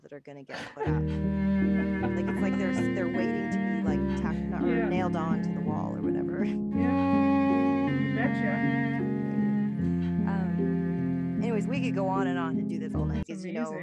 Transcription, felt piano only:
0.86 2.35 D#2 soft
1.24 1.85 G3 soft
1.61 1.97 A#3 soft
1.61 1.97 D#4 soft
2.00 2.62 A#2 soft
2.39 2.99 G3 soft
2.77 3.36 A#2 soft
3.15 3.47 A#3 soft
3.15 3.48 D#4 soft
3.51 3.87 G3 soft
3.87 5.27 C#2 soft
4.23 4.81 G#3 soft
4.60 4.92 C#4 soft
4.60 4.92 F4 soft
4.96 5.53 G#2 soft
5.31 5.89 G#3 soft
5.67 6.25 G#2 soft
6.03 6.36 C#4 soft
6.03 6.36 F4 soft
6.39 6.76 G#3 soft
6.75 8.20 F#2 soft
7.13 7.73 G#3 soft
7.49 7.83 A#3 soft
7.49 7.84 F#4 soft
7.87 8.48 C#3 soft
8.24 8.85 G#3 soft
8.63 9.24 C#3 soft
8.99 9.35 A#3 soft
8.99 9.35 F#4 soft
9.38 9.78 G#3 soft
9.79 11.32 F2 soft
10.18 10.81 G#3 soft
10.58 10.93 C4 soft
10.58 10.93 G4 soft
10.98 11.60 C3 soft
11.37 11.99 G#3 soft
11.76 12.38 C3 soft
12.15 12.51 C4 soft
12.15 12.51 G4 soft
12.54 12.94 G#3 soft
12.94 13.23 D#2 soft

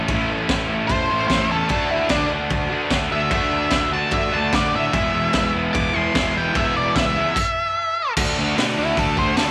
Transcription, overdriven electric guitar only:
0.00 0.12 A3 medium
0.00 0.12 C#4 medium
0.00 0.13 E4 medium
0.10 0.90 A2 loud
0.10 0.90 E3 loud
0.10 0.72 A3 loud
0.10 0.69 C#4 loud
0.14 0.67 E4 loud
0.68 1.13 A3 medium
0.68 1.10 C#4 medium
0.68 1.08 E4 medium
1.09 1.31 A3 medium
1.09 1.31 C#4 medium
1.09 1.32 E4 medium
1.29 1.68 E3 medium
1.29 1.53 A3 medium
1.29 1.51 C#4 medium
1.34 1.49 E4 medium
1.50 1.71 A3 medium
1.50 1.70 C#4 medium
1.50 1.69 E4 medium
1.70 2.91 D3 loud
1.70 2.33 A3 medium
1.70 2.32 D4 loud
1.70 2.29 F#4 loud
2.30 2.72 A3 medium
2.30 2.71 D4 medium
2.30 2.68 F#4 medium
2.70 2.93 D4 medium
2.70 2.94 F#4 medium
2.74 2.92 A3 medium
2.91 3.29 D3 medium
2.91 3.14 A3 medium
2.91 3.12 D4 medium
2.91 3.10 F#4 medium
3.11 3.32 D4 medium
3.11 3.34 F#4 medium
3.15 3.31 A3 medium
3.30 4.12 D3 loud
3.30 3.95 A3 loud
3.30 3.92 D4 loud
3.35 3.90 F#4 loud
3.92 4.33 D4 medium
3.92 4.30 F#4 medium
3.96 4.35 A3 medium
4.31 4.54 D4 medium
4.31 4.55 F#4 medium
4.36 4.53 A3 medium
4.53 4.92 D3 medium
4.53 4.76 A3 medium
4.53 4.75 D4 medium
4.53 4.72 F#4 medium
4.73 4.93 D4 medium
4.73 4.92 F#4 medium
4.77 4.94 A3 medium
4.92 6.14 E3 loud
4.92 5.57 G#3 loud
4.92 5.55 B3 loud
4.92 5.52 E4 loud
5.53 5.94 B3 medium
5.53 5.92 E4 medium
5.57 5.97 G#3 medium
5.94 6.17 B3 medium
5.94 6.18 E4 medium
5.98 6.15 G#3 medium
6.14 6.53 E3 medium
6.14 6.38 G#3 medium
6.14 6.36 B3 medium
6.19 6.33 E4 medium
6.34 6.55 B3 medium
6.34 6.57 E4 medium
6.39 6.54 G#3 medium
6.54 7.34 E3 loud
6.54 7.18 G#3 loud
6.54 7.16 B3 loud
6.58 7.14 E4 loud
7.16 7.36 G#3 medium
7.16 7.35 B3 medium
7.16 7.34 E4 medium
8.17 8.37 D3 loud
8.17 8.38 A3 loud
8.17 8.39 D4 loud
8.17 8.39 F#4 loud
8.37 8.55 D3 medium
8.37 8.56 A3 medium
8.37 8.57 D4 loud
8.37 8.58 F#4 loud
8.56 8.77 D3 medium
8.56 8.78 A3 loud
8.56 8.78 D4 medium
8.56 8.79 F#4 medium
8.78 8.94 D3 medium
8.78 8.96 A3 medium
8.78 8.96 D4 medium
8.78 8.97 F#4 medium
8.95 9.15 D3 medium
8.95 9.16 A3 medium
8.95 9.17 D4 loud
8.95 9.17 F#4 loud
9.16 9.35 D3 medium
9.16 9.36 A3 medium
9.16 9.37 D4 medium
9.16 9.38 F#4 loud
9.36 9.50 D3 medium
9.36 9.50 A3 medium
9.36 9.50 D4 medium
9.36 9.50 F#4 loud

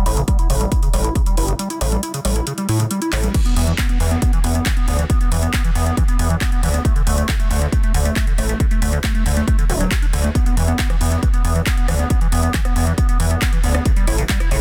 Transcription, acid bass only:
0.06 0.15 E4 medium
0.17 0.23 C#3 medium
0.28 0.37 G3 medium
0.39 0.48 E4 medium
0.50 0.56 C#3 medium
0.61 0.70 G3 medium
0.72 0.81 E4 medium
0.83 0.89 C#3 medium
0.94 1.03 G3 medium
1.04 1.14 E4 medium
1.15 1.22 C#3 medium
1.26 1.36 G3 medium
1.37 1.47 E4 medium
1.48 1.55 C#3 medium
1.59 1.69 G3 medium
1.70 1.80 E4 medium
1.81 1.88 C#3 medium
1.92 2.02 G3 medium
2.03 2.12 E4 medium
2.14 2.20 C#3 medium
2.25 2.34 G3 medium
2.36 2.45 E4 medium
2.47 2.53 C#3 medium
2.58 2.67 G3 medium
2.69 2.78 E4 medium
2.80 2.86 C#3 medium
2.91 3.00 G3 medium
3.02 3.11 E4 medium
3.13 3.19 C#3 medium
3.24 3.33 G3 medium
3.35 3.41 E3 medium
3.46 3.55 B3 medium
3.56 3.66 B3 medium
3.67 3.74 E3 medium
3.78 3.88 B3 medium
3.89 3.99 B3 medium
4.00 4.06 E3 medium
4.11 4.21 B3 medium
4.22 4.32 B3 medium
4.33 4.39 E3 medium
4.44 4.53 B3 medium
4.55 4.64 B3 medium
4.66 4.72 E3 medium
4.77 4.86 B3 medium
4.88 4.97 B3 medium
4.99 5.05 E3 medium
5.10 5.19 B3 medium
5.21 5.30 B3 medium
5.32 5.38 E3 medium
5.43 5.52 B3 medium
5.65 5.71 E3 medium
5.75 5.85 B3 medium
5.86 5.96 B3 medium
5.97 6.04 E3 medium
6.08 6.18 B3 medium
6.19 6.29 B3 medium
6.30 6.36 E3 medium
6.41 6.50 B3 medium
6.52 6.61 B3 medium
6.63 6.69 E3 medium
6.74 6.83 B3 medium
6.85 6.94 A3 medium
6.96 7.02 D3 medium
7.07 7.16 A3 medium
7.18 7.27 A3 medium
7.29 7.35 D3 medium
7.40 7.49 A3 medium
7.51 7.60 A3 medium
7.61 7.68 D3 medium
7.73 7.82 A3 medium
7.83 7.93 A3 medium
7.94 8.01 D3 medium
8.05 8.15 A3 medium
8.27 8.33 D3 medium
8.38 8.48 A3 medium
8.49 8.59 A3 medium
8.60 8.66 D3 medium
8.71 8.80 A3 medium
8.82 8.91 A3 medium
8.93 8.99 D3 medium
9.04 9.13 A3 medium
9.15 9.24 A3 medium
9.26 9.32 D3 medium
9.37 9.46 A3 medium
9.48 9.57 A3 medium
9.59 9.65 D3 medium
9.70 9.73 D3 loud
9.80 9.90 F#3 loud
9.91 9.95 F#4 medium
10.02 10.06 D4 medium
10.13 10.17 D3 loud
10.24 10.31 A3 medium
10.35 10.45 B3 medium
10.46 10.56 B3 medium
10.57 10.63 E3 medium
10.68 10.77 B3 medium
10.90 10.96 E3 medium
11.01 11.10 B3 medium
11.12 11.21 B3 medium
11.23 11.29 E3 medium
11.34 11.43 B3 medium
11.45 11.54 B3 medium
11.55 11.62 E3 medium
11.67 11.76 B3 medium
11.77 11.87 B3 medium
11.88 11.95 E3 medium
11.99 12.09 B3 medium
12.10 12.20 B3 medium
12.21 12.28 E3 medium
12.32 12.42 B3 medium
12.43 12.53 B3 medium
12.54 12.60 E3 medium
12.65 12.74 B3 medium
12.76 12.85 B3 medium
12.87 12.93 E3 medium
12.98 13.07 B3 medium
13.09 13.18 B3 medium
13.20 13.26 E3 medium
13.31 13.40 B3 medium
13.53 13.59 E3 medium
13.64 13.73 B3 medium
13.75 13.84 B3 medium
13.86 13.92 C#3 medium
13.97 14.06 G3 medium
14.07 14.17 E4 medium
14.18 14.25 C#3 medium
14.29 14.39 G3 medium
14.40 14.50 E4 medium
14.51 14.58 C#3 medium

